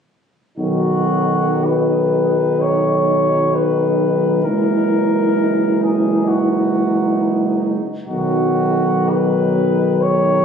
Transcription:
0.57 B1 D#3 F#3 D#4 F#4
1.65 B4
2.61 C#5
3.54 B4
4.43 F#1 E3 G#3 D#4 A#4
5.83 G#4
6.28 F#4
8.06 B1 D#3 F#3 D#4 F#4
9.09 B4
10.01 C#5

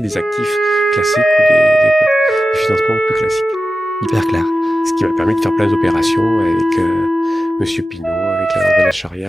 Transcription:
0.10 G#4
1.15 D#5
2.07 C#5
2.29 A4
3.53 F#4
4.06 E4
8.04 E5
8.60 D#5
8.85 C#5

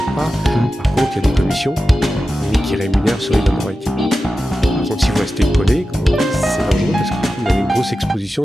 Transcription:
Already playing: C4 D4 F4 G4 A#5
0.07 C2
0.19 A1, open hi-hat
0.33 G#1, snare
0.44 G1 B3 D4 F4 G#4 G#5, kick, closed hi-hat
0.72 closed hi-hat
0.85 G1, kick, snare
0.97 G5, snare, clap, closed hi-hat
1.11 snare
1.22 F1 B3 D4 F4 G#4, kick, closed hi-hat
1.37 kick
1.50 F5, closed hi-hat
1.76 G1, closed hi-hat
1.89 B3 D4 F4 G#4, kick
2.01 G1 B3 D4 F4 G#4, snare, clap, closed hi-hat
2.15 F1
2.28 D2, open hi-hat
2.42 C#2, snare
2.53 C2 A#3 D4 D#4 G4, kick, closed hi-hat
2.81 closed hi-hat
2.94 C2, kick
3.07 snare, clap, closed hi-hat
3.21 snare
3.31 A#1 A#3 D4 D#4 G4, kick, closed hi-hat
3.46 kick
3.60 closed hi-hat
3.85 C2, closed hi-hat
3.97 A#3 D4 D#4 G4
4.11 snare, clap, closed hi-hat
4.24 A#1
4.37 C2, open hi-hat
4.51 B1, snare
4.62 A#1 C4 D4 F4 G#4, kick, closed hi-hat
4.91 closed hi-hat
5.02 A#1, kick, snare
5.15 snare, clap, closed hi-hat
5.29 snare
5.40 G1 C4 D4 F4 G#4, kick, closed hi-hat
5.55 kick
5.68 kick, closed hi-hat
5.94 G#1, closed hi-hat
6.06 C4 D4 F4 G#4, kick
6.13 D5
6.18 C5, snare, clap, closed hi-hat
6.33 G1
6.43 A#1 D#5, open hi-hat
6.59 A1, snare
6.71 G#1 G3 A#3 C4 F4, kick, crash
6.94 G#5, closed hi-hat
7.10 A#1, snare
7.23 snare, clap, closed hi-hat
7.37 snare
7.46 F5, kick
7.50 C2, closed hi-hat
7.70 G5
7.75 closed hi-hat
8.01 G#1, closed hi-hat
8.10 G5

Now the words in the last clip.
de part. Mmh. Par contre, il y a des commissions et qui rémunèrent ce risque d'underwriting. Par contre, si vous restez collé, comme on dit, c'est dangereux parce que du coup, vous avez une grosse exposition